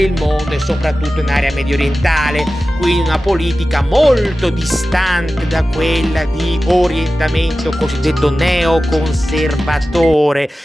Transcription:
Already playing: detuned saw bass F1, ambient pad F3 G#3 C4 G5, synth texture D5
0.17 cross-stick, closed hi-hat
0.25 detuned saw bass C2, ambient pad D#3 A#3, synth texture A#4, kick
0.31 clean electric guitar D5
0.39 closed hi-hat
0.47 cross-stick
0.61 synth bell F6, closed hi-hat
0.70 snare
0.83 closed hi-hat
1.04 clean electric guitar D#5, synth bell D#6, closed hi-hat
1.28 closed hi-hat
1.36 kick, cross-stick, snare
1.50 closed hi-hat
1.73 closed hi-hat
1.81 cross-stick
1.94 closed hi-hat
2.03 ambient pad F4, kick
2.16 synth bell C6, closed hi-hat
2.26 cross-stick
2.39 synth bell A#5, closed hi-hat
2.47 snare
2.61 kick, closed hi-hat
2.68 clean electric guitar C5
2.83 synth bell A#5, cross-stick, closed hi-hat
3.06 closed hi-hat
3.14 kick, cross-stick, snare
3.29 closed hi-hat
3.50 closed hi-hat
3.73 closed hi-hat
3.81 detuned saw bass A#1, ambient pad F3 A#3 D4 G4, kick
3.95 closed hi-hat
4.03 cross-stick
4.17 closed hi-hat
4.25 snare
4.39 closed hi-hat
4.61 closed hi-hat
4.70 clean electric guitar C5
4.84 closed hi-hat
4.92 kick, cross-stick, snare
5.06 closed hi-hat
5.28 closed hi-hat
5.37 cross-stick
5.51 closed hi-hat
5.55 clean electric guitar F4, kick
5.73 closed hi-hat
5.78 clean electric guitar D4, cross-stick
5.96 closed hi-hat
6.04 snare
6.17 kick, closed hi-hat
6.40 cross-stick, closed hi-hat
6.62 closed hi-hat
6.70 kick, cross-stick, snare
6.84 closed hi-hat
6.89 clean electric guitar D4
7.06 closed hi-hat
7.28 closed hi-hat
7.36 detuned saw bass C2, ambient pad D#3 C4, kick
7.49 clean electric guitar A#3, closed hi-hat
7.59 cross-stick, cabasa
7.73 clean electric guitar C4, synth bell F6, closed hi-hat
7.81 snare
7.95 closed hi-hat
8.03 cabasa
8.08 clean electric guitar D4
8.17 synth bell D#6, closed hi-hat
8.39 closed hi-hat
8.48 kick, cross-stick, snare, cabasa
8.61 synth bell G6, closed hi-hat
8.68 clean electric guitar F4
8.84 closed hi-hat
8.92 cross-stick, cabasa
9.06 closed hi-hat
9.14 kick
9.23 clean electric guitar G4
9.28 closed hi-hat
9.37 synth bell A#6, cross-stick, cabasa
9.51 closed hi-hat
9.59 snare
9.72 kick, closed hi-hat
9.81 cabasa
9.95 cross-stick, closed hi-hat
10.03 synth bell C7

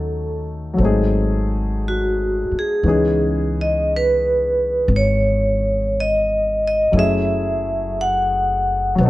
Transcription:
Already playing: upright bass D#2, grand piano F#3 A3 C#4 D#4 A4, vibraphone A4
0.74 grand piano F#3 A3
0.78 upright bass G#1, grand piano C4
0.83 grand piano D#4 G#4
1.88 vibraphone F#4
2.52 muted upright bass stroke
2.59 vibraphone G#4
2.83 upright bass C#2, grand piano E3 B3 C#4 D#4
2.88 grand piano G#4
3.61 vibraphone D#5
3.96 vibraphone B4
4.88 upright bass G#1
4.96 vibraphone C#5
6.00 vibraphone D#5
6.68 vibraphone D#5
6.92 upright bass F#1, grand piano F#3 A3 C#4
6.96 grand piano E4 G#4, vibraphone E5
8.01 vibraphone F#5
8.95 upright bass B1, grand piano F#3 B3
9.00 grand piano C4 D#4
9.06 grand piano A4

